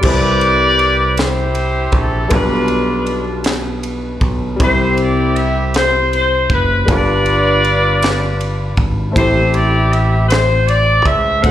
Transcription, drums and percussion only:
0.02 kick, crash
0.41 ride
0.79 ride
1.17 snare, ride
1.55 ride
1.92 kick, ride
2.30 kick, ride
2.68 ride
3.06 ride
3.44 snare, ride
3.83 ride
4.21 kick, ride
4.60 kick, ride
4.97 ride
5.36 ride
5.74 snare, ride
6.13 ride
6.50 kick, ride
6.88 kick, ride
7.26 ride
7.65 ride
8.02 snare, ride
8.41 ride
8.77 kick, ride
9.16 kick, ride
9.54 ride
9.93 ride
10.30 snare, ride
10.68 ride
11.05 kick, ride
11.44 kick, ride

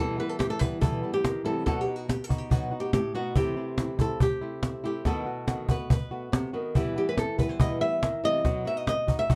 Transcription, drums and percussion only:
0.40 cajon slap
0.61 cajon bass
0.82 cajon bass
1.25 cajon slap
1.67 cajon bass, cajon slap
2.09 cajon slap
2.30 cajon bass
2.51 cajon bass
2.93 cajon slap
3.15 cajon slap
3.36 cajon bass
3.78 cajon slap
3.99 cajon bass
4.20 cajon bass
4.63 cajon slap
4.84 cajon slap
5.05 cajon bass, cajon slap
5.48 cajon slap
5.69 cajon bass
5.90 cajon bass
6.33 cajon slap
6.75 cajon bass
6.97 cajon slap
7.18 cajon slap
7.39 cajon bass
7.60 cajon bass
8.03 cajon slap
8.24 cajon slap
8.45 cajon bass, cajon slap
8.66 cajon slap
8.87 cajon slap
9.08 cajon bass
9.30 cajon bass

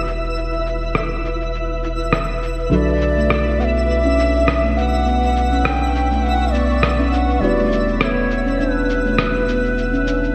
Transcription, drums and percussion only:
0.07 shaker
0.24 shaker
0.37 shaker
0.53 shaker
0.66 shaker
0.82 shaker
0.95 cross-stick, shaker
1.25 shaker
1.41 shaker
1.55 shaker
1.84 shaker
2.00 shaker
2.13 cross-stick, shaker
2.43 shaker
2.59 shaker
2.72 shaker
2.88 shaker
3.01 shaker
3.18 shaker
3.30 cross-stick, shaker
3.61 shaker
3.77 shaker
3.90 shaker
4.20 shaker
4.36 shaker
4.48 cross-stick, shaker
4.78 shaker
4.94 shaker
5.07 shaker
5.24 shaker
5.36 shaker
5.53 shaker
5.65 cross-stick, shaker
5.95 shaker
6.12 shaker
6.25 shaker
6.55 shaker
6.71 shaker
6.83 cross-stick, shaker
7.14 shaker
7.30 shaker
7.43 shaker
7.59 shaker
7.72 shaker
7.89 shaker
8.01 cross-stick, shaker
8.31 shaker
8.47 shaker
8.61 shaker
8.90 shaker
9.06 shaker
9.18 cross-stick, shaker
9.49 shaker
9.65 shaker
9.78 shaker
9.94 shaker
10.07 shaker
10.24 shaker

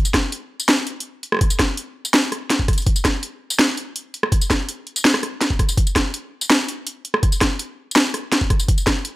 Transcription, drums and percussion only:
0.05 tambourine
0.14 kick, cross-stick, snare, closed hi-hat
0.32 closed hi-hat
0.60 tambourine
0.69 snare, closed hi-hat
0.87 closed hi-hat
1.00 closed hi-hat
1.23 closed hi-hat
1.32 cross-stick
1.34 cross-stick
1.37 cross-stick
1.39 kick, cross-stick, closed hi-hat
1.50 tambourine
1.59 kick, cross-stick, snare, closed hi-hat
1.77 closed hi-hat
2.05 tambourine
2.14 snare, closed hi-hat
2.32 cross-stick, closed hi-hat
2.50 snare, closed hi-hat
2.59 kick
2.68 kick, cross-stick, closed hi-hat
2.73 closed hi-hat
2.78 closed hi-hat, tambourine
2.82 closed hi-hat
2.87 kick, closed hi-hat
2.96 tambourine
3.05 kick, cross-stick, snare, closed hi-hat
3.23 closed hi-hat
3.50 tambourine
3.59 snare, closed hi-hat
3.77 closed hi-hat
3.96 closed hi-hat
4.14 closed hi-hat
4.23 cross-stick
4.32 kick, closed hi-hat
4.41 tambourine
4.50 kick, cross-stick, snare, closed hi-hat
4.69 closed hi-hat
4.87 closed hi-hat
4.96 tambourine
5.05 snare, closed hi-hat
5.14 cross-stick
5.23 cross-stick, closed hi-hat
5.41 snare, closed hi-hat
5.50 kick
5.59 kick, cross-stick, closed hi-hat
5.69 tambourine
5.77 kick, closed hi-hat
5.87 tambourine
5.96 kick, cross-stick, snare, closed hi-hat
6.14 closed hi-hat
6.41 tambourine
6.50 snare, closed hi-hat
6.68 closed hi-hat
6.87 closed hi-hat
7.05 closed hi-hat
7.14 cross-stick
7.23 kick, closed hi-hat
7.32 tambourine
7.41 kick, cross-stick, snare, closed hi-hat
7.59 closed hi-hat
7.91 tambourine
7.96 snare, closed hi-hat
8.14 cross-stick, closed hi-hat
8.32 snare, closed hi-hat
8.41 kick
8.50 kick, cross-stick, closed hi-hat
8.60 tambourine
8.68 kick, closed hi-hat
8.78 tambourine
8.87 kick, cross-stick, snare, closed hi-hat
9.05 closed hi-hat

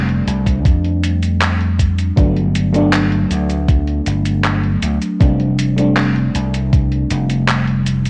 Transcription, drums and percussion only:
0.09 closed hi-hat
0.28 closed hi-hat, cabasa
0.46 kick, closed hi-hat, cabasa
0.65 kick, closed hi-hat, cabasa
0.85 closed hi-hat
1.03 closed hi-hat, cabasa
1.22 closed hi-hat, cabasa
1.41 clap, closed hi-hat, cabasa
1.60 closed hi-hat
1.79 kick, closed hi-hat, cabasa
1.98 closed hi-hat, cabasa
2.17 kick, closed hi-hat, cabasa
2.36 closed hi-hat
2.55 closed hi-hat, cabasa
2.74 closed hi-hat, cabasa
2.93 clap, closed hi-hat, cabasa
3.12 closed hi-hat
3.31 closed hi-hat, cabasa
3.50 closed hi-hat, cabasa
3.69 kick, closed hi-hat, cabasa
3.88 closed hi-hat
4.07 closed hi-hat, cabasa
4.26 closed hi-hat, cabasa
4.45 clap, closed hi-hat, cabasa
4.64 closed hi-hat
4.83 closed hi-hat, cabasa
5.02 closed hi-hat, cabasa
5.21 kick, closed hi-hat, cabasa
5.40 closed hi-hat
5.59 closed hi-hat, cabasa
5.78 closed hi-hat, cabasa
5.97 clap, closed hi-hat, cabasa
6.16 closed hi-hat
6.35 closed hi-hat, cabasa
6.54 closed hi-hat, cabasa
6.73 kick, closed hi-hat, cabasa
6.92 closed hi-hat
7.10 closed hi-hat, cabasa
7.30 closed hi-hat, cabasa
7.49 clap, closed hi-hat, cabasa
7.68 closed hi-hat
7.87 closed hi-hat, cabasa
8.06 closed hi-hat, cabasa

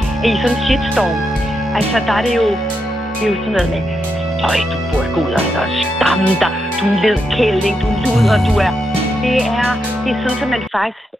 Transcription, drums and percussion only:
0.02 kick, closed hi-hat
0.47 closed hi-hat
0.69 kick
0.91 closed hi-hat
1.36 kick, closed hi-hat
1.81 snare, closed hi-hat
2.26 closed hi-hat
2.70 closed hi-hat
3.15 closed hi-hat
3.59 kick, closed hi-hat
4.04 closed hi-hat
4.49 closed hi-hat
4.93 kick, closed hi-hat
5.37 snare, closed hi-hat
5.83 closed hi-hat
6.05 snare
6.27 closed hi-hat
6.72 closed hi-hat
7.17 kick, closed hi-hat
7.61 closed hi-hat
7.83 kick
8.05 closed hi-hat
8.50 kick, closed hi-hat
8.94 snare, closed hi-hat
9.39 closed hi-hat
9.62 snare
9.84 closed hi-hat
10.29 closed hi-hat

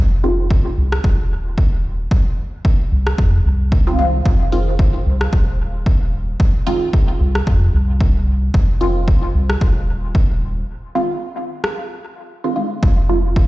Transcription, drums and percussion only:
0.51 kick
0.92 cross-stick
1.04 kick
1.58 kick
2.11 kick
2.65 kick
3.07 cross-stick
3.18 kick
3.72 kick
4.26 kick
4.79 kick
5.21 cross-stick
5.33 kick
5.86 kick
6.40 kick
6.93 kick
7.35 cross-stick
7.47 kick
8.01 kick
8.54 kick
9.08 kick
9.50 cross-stick
9.61 kick
10.15 kick
11.64 cross-stick
12.83 kick
13.36 kick

